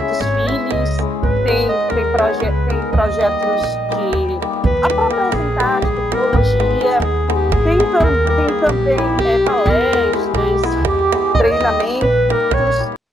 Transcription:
0.00 hammered dulcimer G#3 C#4 E4 G#4, accordion E5, clarinet E5
0.10 davul high
0.20 upright bass G#1, accordion C#5, clarinet C#5, davul high
0.35 davul high
0.47 hammered dulcimer G#3 C#4 E4 G#4, clarinet E5, accordion E5, davul high
0.60 davul high
0.71 upright bass C#2, accordion D#5, clarinet D#5, davul high
0.99 hammered dulcimer G#3 C#4 E4 G#4, davul high
1.22 upright bass G#1, accordion B4, clarinet B4, davul low
1.37 davul high
1.48 hammered dulcimer G#3 B3 D#4 G#4, davul high
1.69 hammered dulcimer G#3 B3 D#4 G#4, clarinet D#5, accordion D#5
1.81 davul high
1.89 upright bass D#2, accordion A#4, clarinet A#4, davul high
2.04 davul high
2.19 hammered dulcimer G#3 B3 D#4 G#4, accordion C#5, clarinet C#5, davul high
2.30 davul high
2.36 clarinet C#5, accordion C#5
2.40 upright bass C#2, clarinet B4, accordion B4, davul high
2.69 hammered dulcimer G#3 B3 D#4 G#4, clarinet A#4, accordion A#4, davul high
2.82 davul high
2.92 upright bass D#2, clarinet D#5, accordion D#5, davul low
3.07 davul high
3.19 hammered dulcimer G3 A#3 D#4 G4, davul high
3.31 davul high
3.40 hammered dulcimer G3 A#3 D#4 G4, davul high
3.53 davul high
3.61 upright bass A#1, davul high
3.89 hammered dulcimer G3 A#3 D#4 G4, davul high
4.03 davul high
4.12 upright bass D#2, davul high
4.29 davul high
4.40 hammered dulcimer G3 A#3 D#4 G4, davul high
4.53 davul high
4.64 upright bass D#2, clarinet B4, davul low
4.77 davul high
4.88 hammered dulcimer G3 A#3 D#4 G4, davul high
5.01 davul high
5.09 hammered dulcimer G3 A#3 D#4 G4, clarinet A#4, davul high
5.22 davul high
5.32 upright bass A#1, clarinet G#4, davul high
5.60 hammered dulcimer G3 A#3 D#4 G4, clarinet G4, davul high
5.72 davul high
5.82 upright bass A#1, clarinet G#4, davul high, davul low
5.97 davul high
6.11 hammered dulcimer G3 A#3 D#4 G4, clarinet A#4, davul high
6.24 davul high
6.33 upright bass G#1, davul low
6.37 clarinet B4
6.48 davul high
6.58 hammered dulcimer G#3 B3 D#4 G#4, davul high
6.71 davul high
6.80 hammered dulcimer G#3 B3 D#4 G#4, davul high
6.84 clarinet G#4
6.92 davul high
7.00 upright bass D#2, clarinet G#4, davul high
7.28 hammered dulcimer G#3 B3 D#4 G#4, davul high
7.35 clarinet G4
7.50 upright bass G#1, clarinet G#4, davul high, davul low
7.78 hammered dulcimer G#3 B3 D#4 G#4, davul high
7.92 davul high
8.00 upright bass D#2, clarinet A#4, davul low
8.15 davul high
8.24 hammered dulcimer G3 A#3 D#4 G4, davul high
8.29 clarinet A#4
8.38 davul high
8.45 hammered dulcimer G3 A#3 D#4 G4, clarinet G#4, davul high
8.59 davul high
8.66 upright bass A#1, clarinet G4, davul high
8.95 hammered dulcimer G3 A#3 D#4 G4, clarinet E4, davul high
9.09 davul high
9.16 upright bass B1, clarinet G4, davul high, davul low
9.33 davul high
9.44 hammered dulcimer G3 A#3 D#4 G4, davul high
9.48 clarinet G#4
9.58 davul high
9.66 upright bass E2, davul low
9.70 clarinet A#4
9.81 davul high
9.91 hammered dulcimer G#3 B3 E4 G#4, davul high
10.13 hammered dulcimer G#3 B3 E4 G#4, clarinet G4, davul high
10.19 clarinet E4
10.24 clarinet G4, davul high
10.34 upright bass B1, clarinet G4, accordion G4, davul high
10.48 davul high
10.62 hammered dulcimer G#3 B3 E4 G#4, clarinet E4, davul high
10.66 accordion E4
10.74 davul high
10.84 upright bass E2, clarinet G4, accordion G4, davul high, davul low
10.99 davul high
11.12 hammered dulcimer G#3 B3 E4 G#4, davul high
11.34 upright bass D#2, clarinet D#5, accordion D#5, davul low
11.42 accordion C#5, clarinet C#5
11.48 accordion D#5, clarinet D#5, davul high
11.60 hammered dulcimer G3 A#3 D#4 G4, davul high
11.71 davul high
11.80 hammered dulcimer G3 A#3 D#4 G4, davul high
11.91 davul high
12.01 upright bass A#1, clarinet B4, accordion B4, davul high
12.29 hammered dulcimer G3 A#3 D#4 G4, accordion A#4, clarinet A#4, davul high
12.40 davul high
12.51 upright bass A#1, accordion C#5, clarinet C#5, davul high, davul low
12.67 davul high
12.78 hammered dulcimer G3 A#3 D#4 G4
12.92 davul high

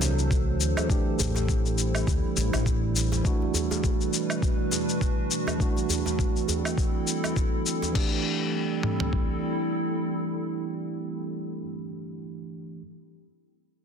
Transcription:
Already playing: fretless electric bass C2, tine electric piano E3 A3 D4 F#4, ambient pad F#3 D4 A4 C5
0.01 djembe slap, djembe tone, shaker
0.19 shaker
0.31 kick, shaker
0.60 fretless electric bass D2, shaker
0.77 djembe tone, low woodblock, shaker
0.87 tine electric piano E3 A3 D4 G4, ambient pad G3, kick, shaker
1.04 ambient pad E4
1.19 fretless electric bass A1, djembe bass, shaker
1.35 djembe slap, djembe tone, shaker
1.48 kick, shaker
1.66 shaker
1.78 shaker
1.95 low woodblock, shaker
2.07 fretless electric bass D2, kick, shaker
2.37 fretless electric bass A1, shaker
2.53 fretless electric bass A1, djembe slap, low woodblock, shaker
2.66 kick, shaker
2.96 shaker
3.12 djembe slap, djembe tone, shaker
3.23 ambient pad B2, tine electric piano E3 A3 D4 F#4, kick, shaker
3.42 djembe slap, djembe tone
3.54 ambient pad B4, djembe bass, shaker
3.71 djembe slap, djembe tone, shaker
3.84 kick, shaker
3.98 ambient pad D4, shaker
4.10 ambient pad F#4, shaker
4.30 low woodblock, shaker
4.42 kick, shaker
4.71 djembe slap, djembe tone, shaker
4.89 shaker
5.01 kick, shaker
5.31 shaker
5.47 djembe tone, low woodblock, shaker
5.58 tine electric piano E3 A3 D4, kick, shaker
5.62 tine electric piano F#4
5.77 djembe slap, shaker
5.89 ambient pad C4, djembe bass, shaker
6.06 djembe slap, djembe tone, shaker
6.10 ambient pad A4
6.19 kick, shaker
6.32 ambient pad E4
6.36 shaker
6.48 djembe bass, shaker
6.65 low woodblock, shaker
6.78 kick, shaker
7.07 shaker
7.24 djembe slap, low woodblock, shaker
7.36 kick, shaker
7.66 shaker
7.82 djembe slap, djembe tone, shaker
7.92 tine electric piano E3 A3, ambient pad G3, kick, crash
7.96 tine electric piano D4 G4
8.05 ambient pad C4
8.14 ambient pad E4
8.22 ambient pad A4
8.83 mid tom
9.00 floor tom
9.13 kick

